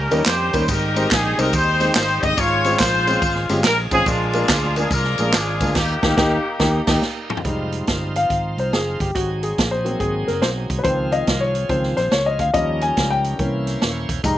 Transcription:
Already playing: tonewheel organ D#3 G3 A#3 C#4 G4, horn section C#4 G4 A#4
0.11 fingered electric bass D#2, grand piano G3 A#3 C#4 D#4 A#4, ride, tambourine
0.26 fingered electric bass F2, horn section G4 C5, snare, clap, ride, tambourine
0.53 fingered electric bass D#2, grand piano G3 A#3 C#4 D#4 A#4, kick, ride, tambourine
0.68 fingered electric bass G#1, grand piano G#2, tonewheel organ D#3 G3 G#3 B3 G4, horn section D#4 G4 A#4, kick, ride, tambourine
0.74 tonewheel organ C4
0.96 grand piano G#3 C4 D#4 G4 C5, ride, tambourine
1.11 fingered electric bass A#1, horn section G#4, kick, snare, clap, ride, tambourine
1.38 fingered electric bass C2, grand piano G#3 C4 D#4 G4 C5, horn section A#4, ride, tambourine
1.53 fingered electric bass D#2, horn section D#4 G4 C5, kick, ride, tambourine
1.80 grand piano G#3 C4 D#4 G4 C5, snare, ride, tambourine
1.95 fingered electric bass G#1, horn section C5, snare, clap, ride, tambourine
2.22 fingered electric bass G1, grand piano G#3 C4 D#4 G4 D#5, horn section D#5, kick, ride, tambourine
2.37 fingered electric bass G#1, grand piano G#2, tonewheel organ F3 G#3 C#4 G#4, horn section F4 C#5, kick, ride, tambourine
2.64 grand piano G#3 C4 C#4 F4 C5, ride, tambourine
2.79 fingered electric bass A#1, horn section F4 C5, kick, snare, clap, ride, tambourine
3.07 grand piano G#3 C4 C#4 F4 C5, ride, tambourine
3.22 fingered electric bass G#1, kick, ride, tambourine
3.35 snare
3.49 fingered electric bass G1, grand piano G#3 C4 C#4 F4 G4, snare, ride, tambourine
3.64 fingered electric bass A#1, horn section A#4, snare, clap, ride, tambourine
3.91 fingered electric bass A1, grand piano G#3 C4 C#4 F4 C5, horn section G#4, kick, ride, tambourine
4.06 fingered electric bass A#1, grand piano A#2, tonewheel organ F3 G#3 A#3 D4 G#4, horn section G#3 D4 F4, kick, ride, tambourine
4.33 grand piano G#3 A#3 D4 F4 A#4, ride, tambourine
4.48 fingered electric bass D2, kick, snare, clap, ride, tambourine
4.76 grand piano G#3 A#3 D4 F4 A#4, horn section G#4, ride, tambourine
4.91 fingered electric bass C2, horn section D4 F4 A#4, kick, ride, tambourine
5.04 snare
5.18 fingered electric bass A#1, grand piano G#3 A#3 D4 F4 G#4, ride, tambourine
5.33 fingered electric bass G#1, horn section D4 F4 G#4, snare, clap, ride, tambourine
5.60 fingered electric bass D2, grand piano G#3 A#3 D4 F4 A#4, kick, ride, tambourine
5.75 fingered electric bass D#2, tonewheel organ A#3 D#4 G4, horn section A#3 D#4 G4, kick, snare, crash
6.03 fingered electric bass D#2, grand piano A#3 D#4 G4, kick, snare
6.17 fingered electric bass D#2, grand piano A#3 D#4 G4, kick, snare
6.60 fingered electric bass D#2, grand piano A#3 D#4 G4, kick, snare
6.87 fingered electric bass D#2, grand piano A#3 D#4 G4, kick, snare, crash
7.02 snare
7.30 mid tom
7.37 floor tom
7.44 fingered electric bass F1, tonewheel organ F3 C4 D#4 F4, grand piano G3 G#3 D#4, kick, closed hi-hat
7.72 closed hi-hat
7.87 fingered electric bass G1, kick, snare, closed hi-hat
8.16 grand piano F5, closed hi-hat
8.30 fingered electric bass G#1, kick, closed hi-hat
8.57 fingered electric bass C2, grand piano C5, closed hi-hat
8.73 fingered electric bass F#1, grand piano G#4, snare, closed hi-hat
9.00 fingered electric bass G1, grand piano G4, kick, closed hi-hat
9.15 fingered electric bass G#1, tonewheel organ F#3 C4 D#4 G4, grand piano F#4, kick, closed hi-hat
9.21 tonewheel organ G#4
9.43 grand piano G#4, closed hi-hat
9.58 fingered electric bass A#1, kick, snare, closed hi-hat
9.71 grand piano C5
9.84 grand piano F#3 A#3 C4, closed hi-hat
10.00 fingered electric bass G#1, grand piano G#4, kick, closed hi-hat
10.28 fingered electric bass F#1, grand piano A#4, snare, closed hi-hat
10.42 fingered electric bass B1, grand piano C5, snare, closed hi-hat
10.70 fingered electric bass C2, kick, closed hi-hat
10.79 grand piano B4
10.83 fingered electric bass C#2, grand piano D#3 F3 C4 C5, tonewheel organ F3 C4 F4 G#4, kick, closed hi-hat
11.12 grand piano D#5 F5, closed hi-hat
11.27 fingered electric bass C2, kick, snare, closed hi-hat
11.41 grand piano C#5
11.55 closed hi-hat
11.69 fingered electric bass C#2, grand piano D#3 F3 C4 C5, kick, closed hi-hat
11.83 snare
11.97 fingered electric bass A#1, grand piano C5, snare, closed hi-hat
12.12 fingered electric bass C#2, grand piano C#5, snare, closed hi-hat
12.26 grand piano D#5
12.39 fingered electric bass D2, grand piano F5, kick, closed hi-hat
12.53 fingered electric bass D#2, grand piano F3 G3 C#4 D#5, tonewheel organ G3 C#4 D#4 A#4, kick, closed hi-hat
12.81 grand piano G#5, closed hi-hat
12.97 fingered electric bass C#2, kick, snare, closed hi-hat
13.10 grand piano G5
13.24 closed hi-hat
13.38 fingered electric bass C2, grand piano E3 A#3 C#4, tonewheel organ A#3 C#4 E4 C5, kick, closed hi-hat
13.67 snare, closed hi-hat
13.81 fingered electric bass D#1, tonewheel organ C#5, snare, closed hi-hat
14.09 fingered electric bass E1, kick, closed hi-hat
14.23 fingered electric bass F1, grand piano G3 G#3 D#4 A#5, tonewheel organ G#3 D#4 F4 C5, kick, closed hi-hat, tambourine

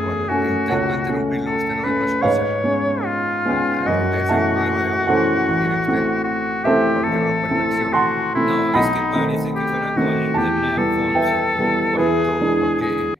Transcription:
Already playing: grand piano F#2 A3 C#4 F#4 A4 C#5, oboe G#4
0.29 grand piano A3 C#4 G#5, oboe F#4
0.69 grand piano C#2 A4 C#5 F#5
1.09 grand piano A3 C#4
1.45 oboe A4
1.84 grand piano A3 C#4, oboe B4
2.22 grand piano G#2 B4 C#5 F5, oboe C#5
2.64 grand piano G#3 B3 C#4
3.04 oboe F4
3.45 grand piano G#3 B3 C#4
3.86 grand piano F#2 D#5, oboe F#4
4.29 grand piano E3 A3 C#4 E5 F#5 A5
5.07 grand piano E3 A3 C#4 A4 C5 F#5
5.48 grand piano A1
5.88 grand piano E3 A3 C4
6.24 oboe F#4
6.64 grand piano E3 A3 C4 A4 C5 E5, oboe G4
7.04 grand piano A1, oboe A4
7.50 grand piano E3 A3 C4
7.93 oboe F#4, grand piano F#5 A5 C6
8.35 grand piano E3 A3 C4, oboe E4
8.74 grand piano B1 D#5 F#5 B5, oboe D#4
9.15 grand piano D#3 A3 C4
9.55 oboe G4
9.96 grand piano D#3 A3 C4, oboe F#4
10.34 grand piano E2 A5, oboe G4
10.76 grand piano E3 G3 B3, oboe A4
11.15 grand piano B4 E5 G5
11.58 grand piano E3 G3 B3
11.97 grand piano E2 E4 G#4 B4, oboe G#4
12.40 grand piano E3 G#3 D4
12.81 oboe G#4

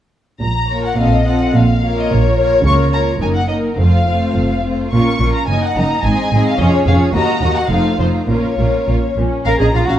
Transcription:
0.42 double bass section A#1, cello section A#2, violin section A#5
0.70 viola section A#3 F4, violin section A#4 C#5
0.85 violin section F#5
0.98 double bass section A#1, cello section A#2, viola section C4 F4, violin section A4 D#5 F5
1.15 violin section D#5
1.26 viola section C4 F4, violin section A4 D#5 F#5
1.55 double bass section A#1, cello section A#2, violin section F5
1.83 viola section A#3 F4, violin section A#4 C#5
1.98 violin section D#5
2.11 double bass section A#1, cello section A#2, violin section C#5
2.38 viola section A#3 F4, violin section A#4 C#5
2.65 double bass section C#2, cello section C#3, viola section A#3 F4, violin section A#4 C#5 C#6
2.92 viola section A#3 F4, violin section A#4 C#5 A#5
3.20 double bass section F#1, cello section F#2, viola section A#3 D#4, violin section A#4 G#5
3.34 violin section F#5
3.48 viola section A#3 D#4, violin section A#4 D#5
3.77 double bass section F1, cello section F2, viola section A3 C4, violin section F4 C5 F5
4.07 viola section A3 C4, violin section F4 C5
4.36 double bass section F1, cello section F2
4.64 viola section A3 C4, violin section F4 C5
4.91 double bass section A#1, cello section A#2, viola section A#3 C#4, violin section F4 A#4 C#6
5.20 double bass section A#1, cello section A#2, viola section A#3 C#4, violin section F4 A#4
5.34 violin section A#5
5.47 double bass section F#1, cello section F#2, viola section A#3 D#4, violin section D#4 D#5 G#5
5.64 violin section F#5
5.76 double bass section F#1, cello section F#2, viola section A#3 D#4, violin section D#4 D#5 A#5
6.04 double bass section G#1, cello section G#2, viola section C4 D#4, violin section G#4 D#5 G#5
6.32 double bass section G#1, cello section G#2, viola section C4 D#4, violin section G#4 D#5
6.47 violin section F5
6.59 double bass section F1, cello section F2, viola section C#4 F4, violin section G#4 C#5 D#5
6.73 violin section C#5
6.87 double bass section F1, cello section F2, viola section C#4 F4, violin section G#4 C#5 F5
7.13 double bass section D#2, cello section D#2, viola section A#3 F#4, violin section F#4 D#5 A#5
7.41 double bass section D#2, cello section D#2, viola section A#3 F#4, violin section F#4 D#5
7.56 violin section F#5
7.69 double bass section F1, cello section F2, viola section A3 D#4, violin section F4 C5 F5
7.99 double bass section F1, cello section F2, viola section A3 D#4, violin section F4 C5
8.28 double bass section A#1, cello section A#2, viola section A#3 C#4, violin section F4 A#4 C#5
8.57 double bass section A#1, cello section A#2, viola section A#3 C#4, violin section F4 A#4
8.87 double bass section A#1, cello section A#2, viola section A#3 C#4, violin section F4
9.16 double bass section A#1, cello section A#2, viola section A#3 C#4, violin section C#4
9.45 double bass section A#1, viola section C#4, cello section A#4, violin section F5 A#5
9.60 double bass section A#1, viola section C#4, cello section G#4, violin section D#5
9.74 double bass section A#1, viola section C#4, cello section F4, violin section F5
9.88 double bass section A#1, viola section C#4, cello section F#4, violin section F5

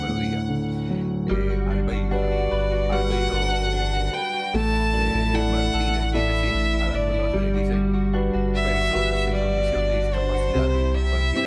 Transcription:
Already playing: grand piano D2, violin F#5
0.07 grand piano A2
0.48 grand piano D3
0.89 grand piano F#3
1.30 sub bass G1, clean electric guitar G3, grand piano G3
1.50 clean electric guitar F#4
1.70 clean electric guitar D4
1.91 sub bass G1, clean electric guitar F#4
2.11 clean electric guitar D4, grand piano F#4 G4 B4, violin D5
2.31 clean electric guitar F#4
2.51 sub bass G1, clean electric guitar B4
2.71 clean electric guitar F#4
2.92 clean electric guitar G3, grand piano F#4 G4 B4, violin F#5
3.12 clean electric guitar F#4
3.32 sub bass G1, clean electric guitar D4
3.53 clean electric guitar F#4
3.73 clean electric guitar D4
3.93 clean electric guitar F#4
4.13 clean electric guitar B4, violin G5
4.33 clean electric guitar F#4
4.53 sub bass A1, clean electric guitar A2, grand piano A3, violin A5
4.73 clean electric guitar E4
4.93 clean electric guitar D4
5.14 sub bass A1, clean electric guitar E4
5.33 clean electric guitar D4, grand piano E4 A4 D5, violin F#5
5.54 clean electric guitar E4
5.73 sub bass A1, clean electric guitar A4
5.94 clean electric guitar E4
6.14 clean electric guitar A2, grand piano E4 A4 D5, violin E5
6.34 clean electric guitar E4
6.53 sub bass A1, clean electric guitar D4
6.73 clean electric guitar E4
6.93 sub bass G1, clean electric guitar D4, violin D5
7.13 clean electric guitar E4
7.33 sub bass G1, clean electric guitar G3, grand piano G3
7.54 clean electric guitar F#4
7.73 clean electric guitar G3
7.94 clean electric guitar F#4
8.13 clean electric guitar D4, grand piano F#4 G4 B4
8.33 sub bass G1, clean electric guitar F#4
8.54 clean electric guitar D4, violin E5
8.74 clean electric guitar F#4
8.93 sub bass G1, grand piano F#4 G4 B4
9.14 clean electric guitar F#4
9.34 clean electric guitar G3, violin D5
9.54 clean electric guitar F#4
9.73 sub bass G1, clean electric guitar D4
9.94 clean electric guitar F#4
10.13 clean electric guitar D4, violin C5
10.34 clean electric guitar F#4
10.54 sub bass C2, clean electric guitar C3, grand piano C3
10.74 clean electric guitar E4
10.94 clean electric guitar C3, violin E5
11.15 clean electric guitar E4
11.35 clean electric guitar C4, grand piano C4 E4 G4

